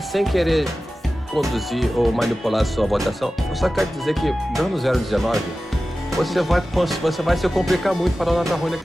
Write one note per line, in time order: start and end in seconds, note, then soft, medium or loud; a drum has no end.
0.00 0.24 C#3 medium
0.09 0.19 B4 medium
0.09 0.20 E5 medium
0.09 0.25 G5 loud
0.09 0.20 B5 medium
0.09 muted upright bass stroke medium
0.09 closed hi-hat medium
0.25 0.70 D2 medium
0.25 0.62 D3 medium
0.25 0.40 D5 loud
0.25 0.47 E5 loud
0.25 0.40 F#5 loud
0.25 0.40 A5 loud
0.25 kick loud
0.25 closed hi-hat medium
0.47 0.86 D5 loud
0.47 0.58 D5 loud
0.47 0.58 F#5 medium
0.47 0.59 A5 loud
0.47 kick medium
0.47 closed hi-hat medium
0.63 0.86 D3 medium
0.63 0.86 A3 medium
0.63 0.87 B3 medium
0.63 0.86 F#4 medium
0.63 0.78 D5 medium
0.63 0.79 F#5 medium
0.63 0.79 B5 medium
0.63 snare loud
0.63 closed hi-hat medium
0.88 1.04 B3 soft
0.88 1.03 F#4 medium
0.88 0.98 D5 medium
0.88 0.98 F#5 medium
0.88 0.98 G#5 medium
0.88 muted upright bass stroke medium
0.88 closed hi-hat medium
1.04 1.24 C#2 medium
1.04 1.79 A2 medium
1.04 1.18 D5 medium
1.04 1.18 F#5 medium
1.04 1.18 A5 loud
1.04 kick loud
1.04 closed hi-hat medium
1.26 1.36 D5 medium
1.26 1.36 F#5 medium
1.26 1.37 A5 medium
1.26 1.42 B5 medium
1.26 muted upright bass stroke medium
1.26 closed hi-hat medium
1.42 1.63 B1 medium
1.42 1.65 D3 medium
1.42 1.65 A3 medium
1.42 1.65 B3 medium
1.42 1.65 F#4 loud
1.42 1.56 D5 medium
1.42 1.56 F#5 medium
1.42 1.55 A5 loud
1.42 1.57 B5 medium
1.42 snare loud
1.42 closed hi-hat medium
1.56 1.70 F#5 medium
1.66 1.83 B3 medium
1.66 1.82 F#4 medium
1.66 1.76 D5 medium
1.66 1.76 F#5 medium
1.66 1.76 A5 medium
1.66 muted upright bass stroke medium
1.66 closed hi-hat medium
1.70 1.83 E5 loud
1.82 2.25 A1 medium
1.82 2.58 A2 medium
1.82 1.96 C#5 loud
1.82 1.95 C#5 loud
1.82 1.96 E5 medium
1.82 1.96 A5 loud
1.82 kick loud
1.82 closed hi-hat medium
1.95 2.07 B4 medium
2.04 2.21 A4 loud
2.04 2.14 C#5 loud
2.04 2.15 E5 medium
2.04 2.15 A5 loud
2.04 kick medium
2.04 closed hi-hat medium
2.21 2.43 E3 medium
2.21 2.43 A3 loud
2.21 2.44 C#4 medium
2.21 2.34 F#4 loud
2.21 2.42 F#4 loud
2.21 2.35 C#5 medium
2.21 2.35 E5 medium
2.21 2.35 G#5 medium
2.21 snare loud
2.21 closed hi-hat medium
2.34 2.44 E4 loud
2.43 2.60 C#4 medium
2.43 2.84 E4 loud
2.43 2.59 F#4 medium
2.43 2.54 C#5 medium
2.43 2.54 E5 medium
2.43 2.54 A5 medium
2.43 muted upright bass stroke medium
2.43 closed hi-hat medium
2.60 3.04 E1 medium
2.60 2.98 G#2 medium
2.60 2.74 C#5 medium
2.60 2.74 E5 medium
2.60 2.74 F#5 medium
2.60 kick loud
2.60 closed hi-hat medium
2.83 2.93 C#5 medium
2.83 2.93 E5 medium
2.83 2.93 A5 medium
2.83 closed hi-hat medium
2.98 3.37 F#2 medium
2.98 3.12 C#5 loud
2.98 3.12 E5 medium
2.98 3.13 A5 loud
2.98 snare loud
2.98 closed hi-hat medium
3.21 3.31 C#5 medium
3.21 3.38 C#5 loud
3.21 3.32 E5 medium
3.21 3.32 A5 medium
3.21 muted upright bass stroke medium
3.21 closed hi-hat medium
3.38 3.82 E1 medium
3.38 4.13 E2 medium
3.38 3.52 B4 loud
3.38 3.52 E5 loud
3.38 3.61 F#5 loud
3.38 3.53 G#5 loud
3.38 kick loud
3.38 closed hi-hat medium
3.61 3.71 B4 loud
3.61 3.71 E5 medium
3.61 3.71 G#5 loud
3.61 3.77 B5 loud
3.61 kick medium
3.61 closed hi-hat medium
3.76 3.99 E3 medium
3.76 3.99 G#3 medium
3.76 3.99 C#4 loud
3.76 3.98 E4 medium
3.76 3.91 B4 medium
3.76 3.91 E5 medium
3.76 3.91 G#5 medium
3.76 snare loud
3.76 closed hi-hat medium
3.99 4.16 C#4 soft
3.99 4.15 E4 medium
3.99 4.10 B4 medium
3.99 4.10 E5 medium
3.99 4.10 G#5 medium
3.99 4.16 B5 medium
3.99 muted upright bass stroke medium
3.99 closed hi-hat medium
4.16 4.60 B1 medium
4.16 4.91 B2 medium
4.16 4.30 B4 medium
4.16 4.30 E5 medium
4.16 4.54 G#5 medium
4.16 4.31 G#5 medium
4.16 kick loud
4.16 closed hi-hat medium
4.39 4.49 B4 medium
4.39 4.49 E5 medium
4.39 4.49 B5 medium
4.39 closed hi-hat medium
4.54 4.92 E3 medium
4.54 4.92 G#3 medium
4.54 4.93 C#4 medium
4.54 4.93 E4 loud
4.54 4.69 B4 medium
4.54 4.69 E5 medium
4.54 4.69 G#5 medium
4.54 snare loud
4.54 closed hi-hat loud
4.78 4.88 B4 medium
4.78 4.88 E5 medium
4.78 4.88 G#5 medium
4.78 muted upright bass stroke medium
4.78 closed hi-hat medium
4.93 5.37 A1 medium
4.93 5.69 A2 medium
4.93 kick loud
4.93 crash loud
5.17 5.32 E4 medium
5.17 5.32 C#5 loud
5.17 kick medium
5.17 snare soft
5.17 ride medium
5.32 5.55 E3 medium
5.32 5.55 A3 medium
5.32 5.56 C#4 medium
5.32 5.55 E4 medium
5.32 5.54 F#4 medium
5.32 5.56 C#5 medium
5.32 snare loud
5.32 ride medium
5.55 5.72 C#4 soft
5.55 5.71 F#4 medium
5.55 5.70 F#4 medium
5.55 5.71 B4 medium
5.55 muted upright bass stroke medium
5.55 ride medium
5.72 6.16 E1 medium
5.72 6.47 E2 medium
5.72 5.93 F#4 medium
5.72 5.95 B4 medium
5.72 kick loud
5.72 ride medium
5.95 6.09 C#4 medium
5.95 6.10 A4 medium
5.95 ride medium
6.11 6.48 E3 medium
6.11 6.49 A3 medium
6.11 6.32 C#4 medium
6.11 6.50 C#4 medium
6.11 6.49 F#4 loud
6.11 6.34 A4 medium
6.11 snare loud
6.11 ride medium
6.34 6.50 A4 medium
6.34 muted upright bass stroke medium
6.34 ride medium
6.51 6.94 A1 medium
6.51 7.26 A2 medium
6.51 kick loud
6.51 ride medium
6.74 6.88 E4 medium
6.74 6.89 C#5 loud
6.74 kick medium
6.74 ride medium
6.89 7.11 E3 medium
6.89 7.12 A3 medium
6.89 7.12 C#4 medium
6.89 7.11 E4 medium
6.89 7.11 F#4 medium
6.89 7.12 C#5 medium
6.89 snare loud
6.89 ride medium
7.12 7.29 C#4 medium
7.12 7.26 F#4 medium
7.12 7.28 F#4 medium
7.12 7.27 B4 medium
7.12 muted upright bass stroke medium
7.12 ride medium
7.27 7.72 E1 medium
7.27 8.04 E2 medium
7.27 7.49 F#4 medium
7.27 7.51 B4 medium
7.27 kick loud
7.27 ride medium
7.51 7.66 C#4 medium
7.51 7.67 A4 medium
7.51 ride medium
7.67 7.89 E3 medium
7.67 7.90 A3 medium
7.67 7.89 C#4 medium
7.67 7.90 C#4 medium
7.67 7.89 F#4 medium
7.67 7.89 A4 loud
7.67 snare loud
7.67 ride loud
7.90 8.07 C#4 medium
7.90 8.06 F#4 medium
7.90 8.06 A4 medium
7.90 muted upright bass stroke medium
7.90 ride medium
8.07 8.50 A1 medium
8.07 8.81 A2 medium
8.07 kick loud
8.07 ride medium
8.29 8.46 F#4 loud
8.29 kick medium
8.29 ride medium
8.44 8.67 E3 medium
8.44 8.67 A3 medium
8.44 8.68 C#4 medium
8.44 8.66 F#4 loud
8.44 8.68 A4 medium
8.44 snare loud
8.44 ride medium
8.67 8.81 C#4 medium
8.67 8.81 F#4 medium
8.67 8.81 B4 medium
8.67 muted upright bass stroke medium
8.67 ride medium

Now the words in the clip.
sem querer conduzir ou manipular a sua votação, eu só quero dizer que, dando 0,19, você vai, você vai se complicar muito para dar nota ruim daqui